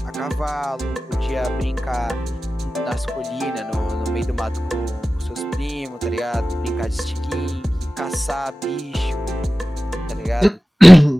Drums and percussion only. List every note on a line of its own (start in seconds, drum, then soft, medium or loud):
0.14 closed hi-hat medium
0.14 shaker medium
0.31 kick loud
0.31 cross-stick medium
0.31 shaker medium
0.47 shaker medium
0.63 shaker medium
0.79 closed hi-hat medium
0.79 shaker medium
0.96 cross-stick medium
0.96 shaker medium
1.12 kick loud
1.12 shaker medium
1.28 shaker medium
1.45 closed hi-hat medium
1.45 shaker medium
1.61 kick medium
1.61 shaker medium
1.77 cross-stick medium
1.77 shaker medium
1.94 shaker medium
2.10 cross-stick loud
2.10 closed hi-hat medium
2.10 shaker medium
2.26 shaker medium
2.43 shaker medium
2.59 shaker medium
2.75 closed hi-hat medium
2.75 shaker medium
2.92 kick loud
2.92 cross-stick medium
2.92 shaker medium
3.08 cross-stick loud
3.08 shaker medium
3.24 shaker medium
3.40 closed hi-hat medium
3.40 shaker medium
3.57 shaker medium
3.73 kick loud
3.73 shaker medium
3.89 shaker soft
4.06 closed hi-hat medium
4.06 shaker medium
4.22 kick medium
4.22 shaker medium
4.38 cross-stick medium
4.38 shaker medium
4.55 shaker medium
4.71 cross-stick loud
4.71 closed hi-hat medium
4.71 shaker medium
4.87 shaker medium
5.03 kick loud
5.03 shaker medium
5.20 shaker medium
5.36 closed hi-hat medium
5.36 shaker medium
5.52 kick loud
5.52 cross-stick medium
5.52 shaker medium
5.69 shaker medium
5.85 shaker medium
6.01 closed hi-hat medium
6.01 shaker medium
6.18 cross-stick medium
6.18 shaker medium
6.34 kick loud
6.34 shaker medium
6.50 shaker medium
6.66 closed hi-hat medium
6.66 shaker medium
6.83 kick medium
6.83 shaker medium
6.99 cross-stick medium
6.99 shaker medium
7.15 shaker medium
7.31 cross-stick loud
7.31 closed hi-hat medium
7.31 shaker medium
7.48 shaker medium
7.64 kick medium
7.64 shaker medium
7.81 shaker medium
7.97 closed hi-hat medium
7.97 shaker medium
8.13 kick loud
8.13 cross-stick medium
8.13 shaker medium
8.30 cross-stick medium
8.30 shaker medium
8.46 shaker medium
8.62 closed hi-hat medium
8.62 shaker medium
8.79 shaker medium
8.95 kick loud
8.95 shaker medium
9.11 shaker medium
9.27 closed hi-hat medium
9.27 shaker medium
9.44 kick medium
9.44 shaker medium
9.60 cross-stick medium
9.60 shaker medium
9.77 shaker medium
9.92 cross-stick loud
9.92 closed hi-hat medium
9.92 shaker medium
10.09 shaker medium
10.25 kick medium
10.25 shaker medium
10.42 shaker medium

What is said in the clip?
a cavalo, podia brincar nas colinas, no, no meio do mato com, com seus primos, tá ligado? Brincar de estilingue, caçar bicho, tá ligado?